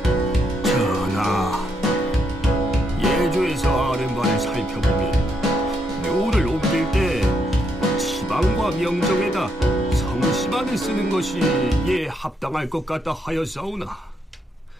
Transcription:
<<
  \new Staff \with { instrumentName = "Grand piano" } { \time 4/4 \key b \major \tempo 4 = 100 <cis' dis' fis' b'>8 r8 <cis' dis' fis' b'>8 r8 <cis' dis' fis' a'>8 r8 <cis' dis' fis' b'>8 r8 | <cis' e' gis' b'>8 r8 <cis' e' gis' b'>8 r8 <cis' e' gis' b'>8 r8 <cis' e' gis' b'>8 r8 | <cis' e' gis' b'>8 r8 <cis' e' gis' b'>8 r8 <cis' e' gis' b'>8 r8 <cis' e' gis' cis''>8 r8 | <cis' dis' fis' b'>8 r8 <cis' dis' fis' b'>8 r8 <cis' dis' fis' b'>8 r8 <cis' dis' fis' b'>8 r8 |
<cis' dis' fis' b'>8 r8 <cis' dis' fis' b'>8 r8 <cis' dis' fis' a'>8 r8 <cis' dis' fis' b'>8 r8 | }
  \new Staff \with { instrumentName = "Grand piano" } { \clef bass \time 4/4 \key b \major <b,, b,>1 | <cis, cis>1 | <cis, cis>1 | <b,, b,>1 |
<b,, b,>1 | }
  \new DrumStaff \with { instrumentName = "Drums" } \drummode { \time 4/4 <bd cymr>16 cymr16 <bd cymr>16 cymr16 <hc cymr sn>8 cymr16 <cymr sn>16 cymr8 cymr16 cymr16 <hc cymr sn>16 cymr16 <bd cymr>16 cymr16 | <bd cymr>8 <bd cymr>16 cymr16 <hc cymr sn>8 cymr16 cymr16 <bd cymr>8 cymr16 cymr16 <hc cymr sn>8 cymr16 cymr16 | <bd cymr>16 cymr16 <bd cymr>16 cymr16 <hc cymr sn>16 cymr16 cymr16 <cymr sn>16 cymr8 <bd cymr>16 cymr16 <hc cymr sn>16 cymr16 <hho bd cymr>16 cymr16 | <hhp bd cymr>8 <bd cymr>16 cymr16 <hc cymr sn>16 cymr16 cymr16 cymr16 <bd cymr>16 cymr16 cymr16 cymr16 <hc cymr sn>16 cymr16 cymr16 cymr16 |
<bd cymr>8 <bd cymr>16 cymr16 <hc cymr sn>8 cymr16 <cymr sn>16 cymr8 cymr16 cymr16 <hc cymr sn>16 cymr16 <bd cymr>16 cymr16 | }
>>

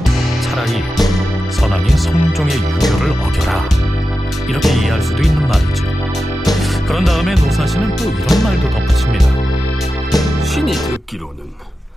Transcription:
<<
  \new Staff \with { instrumentName = "Tonewheel organ" } { \time 12/8 \key e \minor \tempo 4. = 66 <d' e' g' b'>1. | <b d' e' g'>1. | <c' e' g' a'>1. | }
  \new Staff \with { instrumentName = "Fingered electric bass" } { \clef bass \time 12/8 \key e \minor b,4. fis,4. e,4. b,,4. | g,,4. e,,4. fis,,4. g,,4. | a,,4. b,,4. c,4. d,4. | }
  \new DrumStaff \with { instrumentName = "Drums" } \drummode { \time 12/8 <cymc bd>4 hh8 <hh sn>4 <hh bd>8 <hh bd>4 hh8 <hh sn>4 hh8 | <hh bd>4 hh8 <hh sn>4 <hh bd>8 <hh bd>4 hh8 <hh sn>4 <hh bd sn>8 | <hh bd>4 hh8 <hh sn>4 <hh bd>8 <hh bd>4 hh8 <hh sn>4 <hh sn>8 | }
>>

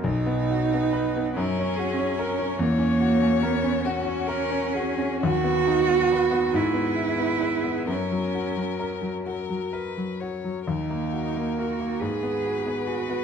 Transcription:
<<
  \new Staff \with { instrumentName = "Violin" } { \time 6/8 \key fis \mixolydian \tempo 4. = 46 r4. ais'8 gis'8 ais'8 | cis''4. fis'8 ais'8 gis'8 | fis'4. gis'4. | ais'4. ais'8 b'8 cis''8 |
ais'4. b'4. | }
  \new Staff \with { instrumentName = "Cello" } { \time 6/8 \key fis \mixolydian dis'4. cis'4. | ais4 b8 cis'4. | fis'4. e'4. | cis'4. r4. |
dis'4 fis'8 gis'4 fis'8 | }
  \new Staff \with { instrumentName = "Grand piano" } { \time 6/8 \key fis \mixolydian b,,16 b16 fis'16 b16 b'16 b16 fis,16 cis'16 fis'16 cis'16 ais'16 cis'16 | e,16 cis'16 fis'16 cis'16 ais'16 cis'16 fis'16 cis'16 ais'16 cis'16 fis'16 cis'16 | dis,16 b16 dis'16 b16 b'16 b16 gis,16 b16 e'16 b16 b'16 b16 | fis,16 fis16 fis'16 fis16 ais'16 fis16 fis'16 fis16 ais'16 fis16 fis'16 fis16 |
dis,16 ais16 fis'16 ais16 ais'16 ais16 gis,16 b16 fis'16 b16 gis'16 b16 | }
>>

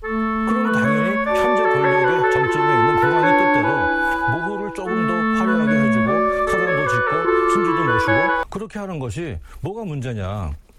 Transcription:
<<
  \new Staff \with { instrumentName = "Flute" } { \time 3/4 \key a \major \tempo 4 = 149 cis'''2. | a''2. | a''2. | gis''2~ gis''8 r8 |
cis'''2 cis'''4 | d'''4 d'''2 | d'''4 cis'''4 gis''4 | }
  \new Staff \with { instrumentName = "Oboe" } { \time 3/4 \key a \major a'4. b'8 cis''4 | d''4 a'8 cis''8 b'8 a'8 | a'4. b'8 cis''4 | b'2 r4 |
a'4. b'8 cis''4 | d''4 a'8 cis''8 b'8 a'8 | a'4. b'8 cis''8 b'8 | }
  \new Staff \with { instrumentName = "Clarinet" } { \time 3/4 \key a \major a2. | fis'2. | f'2 d'4 | e'2~ e'8 r8 |
a2. | fis'2. | f'4 e'4 e'4 | }
>>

